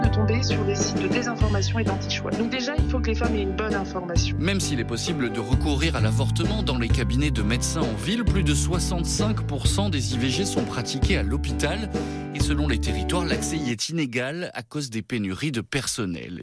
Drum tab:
CC |---------|x--------|---------|---------|
HH |x--------|---x--x--|x--x--x--|x--x--x--|
SD |---o-ooo-|---o--o--|---o--o--|------r--|
BD |o--------|o--------|o--------|o--------|

CC |---------|---------|---------|---------|
HH |x--x--x--|x--x--x--|x--x--x--|x--x--x--|
SD |------o--|------o--|------o--|------o--|
BD |o--------|o--------|o--------|o--------|

CC |---------|---------|
HH |x--x--x--|x--x--x--|
SD |------o--|------o--|
BD |o--------|o--------|